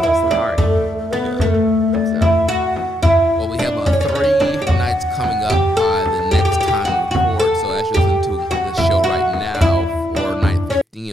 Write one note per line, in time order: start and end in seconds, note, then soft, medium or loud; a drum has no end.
0.03 0.29 E4 medium
0.03 0.57 E5 medium
0.30 0.59 D4 medium
0.30 tombak tek medium
0.30 frame drum medium
0.58 1.12 A3 medium
0.58 0.96 A4 medium
0.58 tombak dum medium
0.58 frame drum medium
0.98 1.13 A4 medium
1.11 1.41 B3 medium
1.11 1.39 B4 medium
1.11 tombak tek medium
1.11 frame drum medium
1.38 2.25 A3 medium
1.38 1.95 A4 medium
1.38 tombak dum medium
1.38 frame drum medium
1.94 2.23 D5 medium
1.94 tombak tek medium
1.94 frame drum medium
2.21 2.48 E4 medium
2.21 2.50 E5 medium
2.21 tombak dum medium
2.21 frame drum medium
2.48 3.00 F#4 loud
2.48 3.04 F#5 medium
2.76 tombak tek medium
2.76 frame drum medium
3.02 3.59 E4 loud
3.02 3.56 E5 medium
3.02 tombak dum medium
3.02 frame drum medium
3.59 3.86 D4 medium
3.59 tombak tek medium
3.59 frame drum medium
3.86 3.92 C#4 medium
3.86 4.71 C#5 medium
3.86 tombak dum medium
3.86 frame drum medium
3.93 4.00 C#4 medium
4.01 4.07 C#4 medium
4.08 4.14 C#4 medium
4.15 4.22 C#4 medium
4.24 4.32 C#4 medium
4.40 4.60 D4 medium
4.40 tombak tek medium
4.40 frame drum medium
4.62 4.66 G4 medium
4.67 5.49 F#4 medium
4.67 5.54 F#5 loud
4.67 frame drum medium
4.67 tombak dum medium
5.10 tombak ka soft
5.24 tombak tek medium
5.24 frame drum medium
5.50 5.76 G4 medium
5.50 5.82 G5 medium
5.50 tombak dum medium
5.50 frame drum medium
5.77 6.31 A4 loud
5.77 6.33 A5 medium
5.77 tombak tek medium
5.92 tombak ka medium
6.06 tombak tek medium
6.06 frame drum medium
6.19 tombak ka medium
6.31 6.37 G4 medium
6.31 7.08 G5 medium
6.31 frame drum medium
6.31 tombak dum medium
6.39 6.44 G4 medium
6.45 6.51 G4 medium
6.52 6.59 G4 medium
6.60 6.67 G4 medium
6.68 6.77 G4 medium
6.85 7.10 F#4 medium
6.85 tombak tek medium
6.85 frame drum medium
7.08 7.39 F#4 medium
7.08 7.17 G5 medium
7.15 7.44 F#5 medium
7.15 frame drum medium
7.15 tombak dum medium
7.40 7.94 A4 medium
7.40 7.98 A5 medium
7.70 tombak tek medium
7.94 8.50 G4 loud
7.94 8.37 G5 medium
7.94 frame drum medium
7.94 tombak dum medium
8.37 8.53 G5 medium
8.51 8.77 F#4 medium
8.51 8.81 F#5 medium
8.51 tombak tek medium
8.51 frame drum medium
8.77 9.03 E4 medium
8.77 9.09 E5 medium
8.77 frame drum medium
8.77 tombak dum medium
9.04 9.54 F#4 loud
9.04 9.61 F#5 medium
9.33 tombak tek medium
9.33 frame drum medium
9.55 9.61 D4 medium
9.61 10.16 E4 loud
9.61 10.12 E5 medium
9.61 frame drum medium
9.61 tombak dum medium
10.15 10.70 D4 medium
10.15 frame drum medium
10.42 frame drum medium
10.42 tombak dum medium
10.70 10.81 C#4 medium
10.70 10.81 C#5 medium